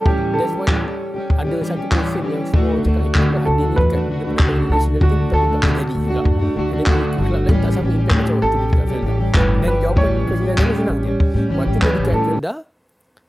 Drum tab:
CP |--x---x-|--x---x-|--x---x-|--x---x-|
BD |o-o-o-o-|o-o-o-o-|o-o-o-o-|o-o-o-o-|

CP |--x---x-|
BD |o-o-o-o-|